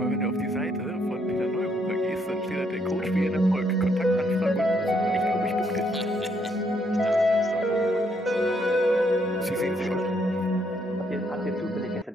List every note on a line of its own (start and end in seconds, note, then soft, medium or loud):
0.00 2.39 F#4 medium
0.00 0.70 G#4 medium
0.00 0.64 F#5 medium
0.22 2.39 C#5 medium
0.80 2.39 A#5 medium
1.71 3.40 F#3 medium
1.86 3.40 A#4 medium
2.05 6.78 B4 medium
2.49 4.61 D#5 medium
3.40 6.78 G#3 medium
3.73 7.46 G#4 medium
4.03 4.42 B4 medium
4.17 7.46 F#5 medium
4.45 4.51 C#5 medium
4.59 4.86 E5 loud
4.88 5.68 F#5 loud
6.78 9.15 F#4 medium
6.95 8.94 A#5 medium
6.99 7.64 E5 loud
7.15 9.15 C#5 medium
7.62 8.05 A#4 loud
8.26 9.70 B4 loud
8.47 10.16 F#3 medium
9.08 12.02 B4 medium
9.25 10.74 D#5 medium
10.16 12.02 G#3 medium
10.47 12.02 G#4 medium